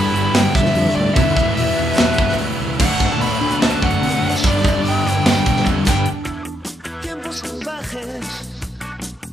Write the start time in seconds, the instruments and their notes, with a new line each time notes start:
Already playing: overdriven electric guitar G2 D3 G3, distorted electric guitar G2 D3 G3 B3 D4, tonewheel organ G3 D4 A4, lead electric guitar B5
0.13 picked electric bass G1, overdriven electric guitar G2 D3 G3
0.34 picked electric bass G1, distorted electric guitar G2 D3, lead electric guitar G5, snare, open hi-hat
0.38 distorted electric guitar G3
0.55 picked electric bass B1, lead electric guitar E5, kick
0.65 snare
0.74 picked electric bass F2, open hi-hat
0.95 picked electric bass D2, lead electric guitar D5
1.13 picked electric bass E1, overdriven electric guitar E2, distorted electric guitar E3 G3, tonewheel organ E4 B4 E5, lead electric guitar E5, kick, open hi-hat
1.18 overdriven electric guitar B2 E3, distorted electric guitar B3 E4
1.37 picked electric bass E1, kick
1.55 picked electric bass E1, lead electric guitar E5, open hi-hat
1.77 picked electric bass E1, overdriven electric guitar E2 B2 E3
1.97 picked electric bass E1, distorted electric guitar E2 B2 E3, lead electric guitar E5, snare, open hi-hat
2.18 picked electric bass G1, kick
2.29 snare
2.38 picked electric bass D2, open hi-hat
2.60 picked electric bass C#2
2.79 picked electric bass D2, distorted electric guitar D3 F#3 A3 D4, overdriven electric guitar D3 A3 D4, tonewheel organ D4 A4, lead electric guitar F#5, kick, crash
3.00 picked electric bass D2, kick
3.12 lead electric guitar A5
3.20 picked electric bass D2, lead electric guitar B5, open hi-hat
3.40 picked electric bass D2, overdriven electric guitar A3 D4
3.44 overdriven electric guitar D3
3.62 picked electric bass D2, distorted electric guitar D3 A3 D4, lead electric guitar A5, snare, open hi-hat
3.82 picked electric bass F#2, lead electric guitar F#5, kick
4.01 picked electric bass C3, open hi-hat
4.21 picked electric bass F#1
4.27 lead electric guitar F#5
4.43 picked electric bass G1, distorted electric guitar G2 D3 G3 B3 D4, overdriven electric guitar G2 D3 G3, tonewheel organ G3 D4, lead electric guitar D5, kick, open hi-hat
4.64 picked electric bass G1, kick
4.84 picked electric bass G1, open hi-hat
4.89 lead electric guitar G5
5.05 picked electric bass G1, overdriven electric guitar G2 D3 G3
5.25 picked electric bass G1, distorted electric guitar G2 D3 G3, lead electric guitar G5, snare, open hi-hat
5.46 picked electric bass B1, kick
5.56 snare
5.67 picked electric bass F2, kick
5.86 picked electric bass G1, overdriven electric guitar G2 D3 G3, distorted electric guitar G3 B3 D4 G4, tonewheel organ G3 D4 A4, lead electric guitar G5, kick, crash